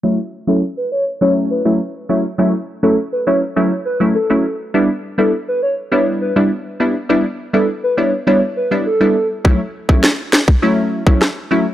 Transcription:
<<
  \new Staff \with { instrumentName = "Soft synth lead" } { \time 4/4 \key fis \phrygian \tempo 4 = 102 r8. a'16 r16 b'16 cis''16 r16 cis''16 r16 b'16 r4 r16 | r8. a'16 r16 b'16 cis''16 r16 cis''16 r16 b'16 r16 a'8. r16 | r8. a'16 r16 b'16 cis''16 r16 cis''16 r16 b'16 r4 r16 | r8. a'16 r16 b'16 cis''16 r16 cis''16 r16 b'16 r16 a'8. r16 |
r1 | }
  \new Staff \with { instrumentName = "Synth stab" } { \time 4/4 \key fis \phrygian <fis a cis' e'>16 r8 <fis a cis' e'>16 r4 <fis a cis' e'>8. <fis a cis' e'>16 r8 <fis a cis' e'>16 r16 | <fis a cis' e'>16 r8 <fis a cis' e'>16 r8 <fis a cis' e'>16 r16 <fis a cis' e'>16 r8 <fis a cis' e'>16 r16 <fis a cis' e'>16 r8 | <g b d' e'>16 r8 <g b d' e'>16 r4 <g b d' e'>8. <g b d' e'>16 r8 <g b d' e'>16 r16 | <g b d' e'>16 r8 <g b d' e'>16 r8 <g b d' e'>16 r16 <g b d' e'>16 r8 <g b d' e'>16 r16 <g b d' e'>16 r8 |
<fis a cis' e'>16 r8 <fis a cis' e'>16 r4 <fis a cis' e'>8. <fis a cis' e'>16 r8 <fis a cis' e'>16 r16 | }
  \new DrumStaff \with { instrumentName = "Drums" } \drummode { \time 4/4 r4 r4 r4 r4 | r4 r4 r4 r4 | r4 r4 r4 r4 | r4 r4 r4 r4 |
bd8. bd16 sn8 sn16 bd16 r8. bd16 <ss sn>4 | }
>>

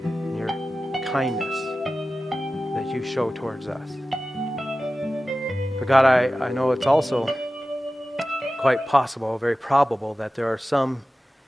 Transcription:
<<
  \new Staff \with { instrumentName = "Clean electric guitar" } { \time 4/4 \key g \major \tempo 4 = 132 r4 g''4 fis''4 e''4 | ees''4 g''2~ g''8 r8 | r4 fis''4 e''8 d''4 c''8 | b'2. d''4 |
d''2 e''8 e''4 r8 | }
  \new Staff \with { instrumentName = "Steel-string acoustic guitar" } { \time 4/4 \key g \major << { <g b e' g'>8 e'8 b4 b8 d'16 e'8. b8 | r8 ees'8 c'4 c'8 ees'4 c'8 | r8 fis'8 d'4 d'8 fis'4 d'8 | r8 d'8 b4 b8 d'4.~ |
d'1 | } \\ { e4. g4. g4 | ees4. g4. g4 | d4. a4. a4 | g,4. g4. b,8 c8 |
r1 | } >> }
>>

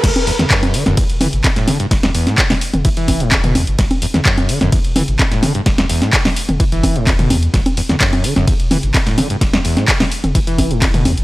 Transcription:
<<
  \new Staff \with { instrumentName = "Acid bass" } { \clef bass \time 4/4 \key e \minor \tempo 4 = 128 d,16 r16 e,16 e,16 fis,8 d16 fis,16 e,16 r16 e16 r8 a,16 d16 g,16 | r16 e,16 e,16 a,16 r16 b,16 r8 e16 e8 a,16 e,16 b,16 d,16 r16 | d,16 r16 e,16 e,16 fis,8 d16 fis,16 e,16 r16 e16 r8 a,16 d16 g,16 | r16 e,16 e,16 a,16 r16 b,16 r8 e16 e8 a,16 e,16 b,16 d,16 r16 |
d,16 r16 e,16 e,16 fis,8 d16 fis,16 e,16 r16 e16 r8 a,16 d16 g,16 | r16 e,16 e,16 a,16 r16 b,16 r8 e16 e8 a,16 e,16 b,16 d,16 r16 | }
  \new Staff \with { instrumentName = "Sub bass" } { \clef bass \time 4/4 \key e \minor e,,16 r4. e,,16 r16 e,,8 g,,16 r16 e,,16 r8 | e,,16 r4. e,,16 e,,8. e,,8. e,16 g,,16 | e,,16 r4. e,,16 r16 e,,8 g,,16 r16 e,,16 r8 | e,,16 r4. e,,16 r16 g,,16 e,,4 e,8 |
e,,16 r4. e,,16 r16 e,,8 g,,16 r16 e,,16 r8 | e,,16 r4. e,,16 e,,8. e,,8. e,16 g,,16 | }
  \new DrumStaff \with { instrumentName = "Drums" } \drummode { \time 4/4 <cymc hh bd cymr sn>16 <cgho hh>16 hho16 <cgho hh sn toml>16 <hc hh bd cymr>16 <cgho hh>16 hho16 <cgho hh sn toml>16 <hh bd cymr>16 hh16 <cgho hho toml>16 hh16 <hc cgho hh bd cymr>16 <hh sn>16 <cgho hho toml>16 hh16 | <hh bd cymr sn>16 <cgho hh sn>16 hho16 <cgho hh sn>16 <hc hh bd cymr>16 <cgho hho sn>16 hho16 <cgho hh toml>16 <hh bd cymr>16 hh16 <cgho hho bd>16 hh16 <hc cgho hh bd cymr>16 <hh toml>16 <cgho hho>16 hh16 | <hh bd cymr sn>16 <cgho hh>16 hho16 <cgho hh sn toml>16 <hc hh bd cymr>16 <cgho hh>16 hho16 <cgho hh sn toml>16 <hh bd cymr>16 hh16 <cgho hho toml>16 hh16 <hc cgho hh bd cymr>16 <hh sn>16 <cgho hho toml>16 hh16 | <hh bd cymr sn>16 <cgho hh sn>16 hho16 <cgho hh sn>16 <hc hh bd cymr>16 <cgho hho sn>16 hho16 <cgho hh toml>16 <hh bd cymr>16 hh16 <cgho hho bd>16 hh16 <hc cgho hh bd cymr>16 <hh toml>16 <cgho hho>16 hh16 |
<hh bd cymr sn>16 <cgho hh>16 hho16 <cgho hh sn toml>16 <hc hh bd cymr>16 <cgho hh>16 hho16 <cgho hh sn toml>16 <hh bd cymr>16 hh16 <cgho hho toml>16 hh16 <hc cgho hh bd cymr>16 <hh sn>16 <cgho hho toml>16 hh16 | <hh bd cymr sn>16 <cgho hh sn>16 hho16 <cgho hh sn>16 <hc hh bd cymr>16 <cgho hho sn>16 hho16 <cgho hh toml>16 <hh bd cymr>16 hh16 <cgho hho bd>16 hh16 <hc cgho hh bd cymr>16 <hh toml>16 <cgho hho>16 hh16 | }
>>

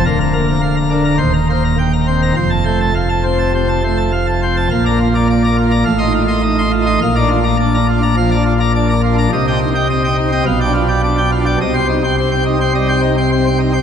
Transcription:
<<
  \new Staff \with { instrumentName = "Pipe organ" } { \time 4/4 \key bes \major \tempo 4 = 105 << { bes'16 bes''16 bes'16 bes''16 f''16 bes''16 bes'16 bes''16 c''16 bes''16 c''16 bes''16 g''16 bes''16 c''16 bes''16 | c''16 a''16 c''16 a''16 f''16 a''16 c''16 a''16 c''16 a''16 c''16 a''16 f''16 a''16 c''16 a''16 | f''16 <d'' bes''>16 f'16 <d'' bes''>16 d''16 <d'' bes''>16 f'16 <d'' bes''>16 f''16 <ees'' c'''>16 f'16 <ees'' c'''>16 ees''16 <ees'' c'''>16 f'16 <ees'' c'''>16 | f''16 <d'' bes''>16 f'16 <d'' bes''>16 d''16 <d'' bes''>16 f'16 <d'' bes''>16 f''16 <d'' bes''>16 f'16 <d'' bes''>16 d''16 <d'' bes''>16 f'16 <d'' bes''>16 |
ees''16 <ees'' g''>16 ees'16 <ees'' g''>16 ees''16 <ees'' g''>16 ees'16 <ees'' g''>16 f''16 <d'' g''>16 f'16 <d'' g''>16 d''16 <d'' g''>16 f'16 <d'' g''>16 | ees''16 <c'' g''>16 ees'16 <c'' g''>16 c''16 <c'' g''>16 ees'16 <c'' g''>16 ees''16 <c'' g''>16 ees'16 <c'' g''>16 c''16 <c'' g''>16 ees'16 <c'' g''>16 | } \\ { d,8 bes8 r8 d'8 ees,8 bes8 r8 c'8 | f,8 a8 r8 c'8 c8 a8 r8 c'8 | \tuplet 3/2 { bes,8 bes8 r8 bes8 r8 bes8 a,8 ees'8 r8 ees'8 r8 ees'8 } | \tuplet 3/2 { bes,8 d'8 r8 d'8 r8 d'8 f8 d'8 r8 d'8 r8 d'8 } |
\tuplet 3/2 { c8 c'8 r8 c'8 r8 c'8 b,8 d'8 r8 d'8 r8 d'8 } | \tuplet 3/2 { c8 c'8 r8 c'8 r8 c'8 g8 c'8 r8 c'8 r8 c'8 } | } >> }
  \new Staff \with { instrumentName = "Pipe organ" } { \clef bass \time 4/4 \key bes \major d,,2 ees,,2 | f,,1 | bes,,2 a,,2 | bes,,1 |
c,2 b,,2 | c,1 | }
>>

